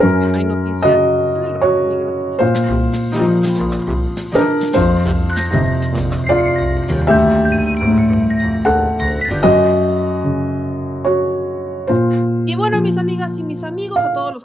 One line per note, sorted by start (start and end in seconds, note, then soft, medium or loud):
0.00 2.38 F#2 medium
0.00 0.80 C#4 medium
0.00 0.83 A#4 medium
0.82 2.42 C#3 soft
0.82 1.59 F#4 medium
0.82 1.62 D#5 medium
1.61 2.38 F#4 soft
1.61 2.41 C#5 medium
2.39 4.72 A#2 medium
2.39 4.33 F4 medium
2.39 4.36 C5 medium
3.20 4.76 F3 soft
4.35 4.73 D4 medium
4.35 4.75 A#4 medium
4.74 7.06 F2 medium
4.74 6.28 F4 medium
4.74 6.31 C5 medium
5.54 7.10 C3 soft
6.29 7.05 F4 medium
6.29 7.09 D5 medium
7.07 9.41 D2 medium
7.07 8.62 G4 medium
7.07 8.66 E5 medium
7.87 9.45 A2 soft
8.65 9.03 A4 medium
8.65 9.05 F#5 medium
9.43 11.85 F#2 medium
9.43 11.02 F#4 medium
9.43 11.05 D#5 medium
10.24 11.89 C#3 soft
11.05 11.85 F#4 soft
11.05 11.89 C#5 medium
11.87 14.35 A#2 medium
11.87 13.53 F4 soft
11.87 13.57 C5 medium
12.72 14.35 F3 soft
13.96 14.35 F5 medium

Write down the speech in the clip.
porque hay noticias en el ramo migratorio. Y bueno, mis amigas y mis amigos, a todos los